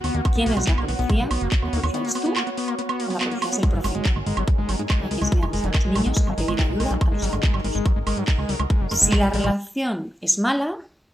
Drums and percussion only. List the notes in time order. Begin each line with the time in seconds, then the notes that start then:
0.04 open hi-hat, high woodblock
0.15 closed hi-hat
0.25 kick, closed hi-hat, high woodblock
0.46 open hi-hat
0.57 closed hi-hat, high woodblock
0.67 kick, clap, closed hi-hat
0.78 high woodblock
0.88 open hi-hat
0.99 closed hi-hat
1.10 kick, closed hi-hat, high woodblock
1.31 open hi-hat, high woodblock
1.41 closed hi-hat
1.52 kick, clap, closed hi-hat
1.62 high woodblock
1.73 open hi-hat
1.84 closed hi-hat, high woodblock
1.94 closed hi-hat
2.05 closed hi-hat
2.15 open hi-hat, high woodblock
2.26 closed hi-hat
2.36 clap, closed hi-hat, high woodblock
2.47 closed hi-hat
2.57 open hi-hat
2.68 closed hi-hat, high woodblock
2.79 closed hi-hat
2.89 closed hi-hat, high woodblock
3.00 open hi-hat
3.10 open hi-hat
3.21 clap, closed hi-hat, high woodblock
3.31 closed hi-hat
3.42 open hi-hat, high woodblock
3.53 closed hi-hat
3.63 kick, closed hi-hat, high woodblock
3.84 open hi-hat, high woodblock
3.95 closed hi-hat
4.05 kick, clap, closed hi-hat
4.16 high woodblock
4.26 open hi-hat
4.37 closed hi-hat, high woodblock
4.48 kick, closed hi-hat
4.69 open hi-hat, high woodblock
4.79 closed hi-hat
4.90 kick, clap, closed hi-hat, high woodblock
5.11 open hi-hat
5.22 closed hi-hat, high woodblock
5.32 kick, closed hi-hat
5.43 high woodblock
5.53 open hi-hat
5.64 closed hi-hat
5.74 kick, clap, closed hi-hat, high woodblock
5.95 open hi-hat, high woodblock
6.06 closed hi-hat
6.17 kick, closed hi-hat
6.27 high woodblock
6.38 open hi-hat
6.48 closed hi-hat, high woodblock
6.59 kick, clap, closed hi-hat
6.80 open hi-hat, high woodblock
6.91 closed hi-hat
7.01 kick, closed hi-hat, high woodblock
7.22 open hi-hat
7.33 closed hi-hat, high woodblock
7.43 kick, clap, closed hi-hat
7.54 high woodblock
7.64 open hi-hat
7.75 closed hi-hat
7.86 kick, closed hi-hat, high woodblock
8.07 open hi-hat, high woodblock
8.17 closed hi-hat
8.28 kick, clap, closed hi-hat
8.38 high woodblock
8.49 open hi-hat
8.60 high woodblock
8.70 kick, closed hi-hat
8.91 open hi-hat, high woodblock
9.02 closed hi-hat
9.12 kick, clap, closed hi-hat, high woodblock
9.23 closed hi-hat
9.34 open hi-hat
9.44 closed hi-hat, high woodblock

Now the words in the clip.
¿Quién es la policía? ¿La policía eres tú o la policía es el profe? Y hay que enseñarles a los niños a pedir ayuda a los adultos. Si la relación es mala,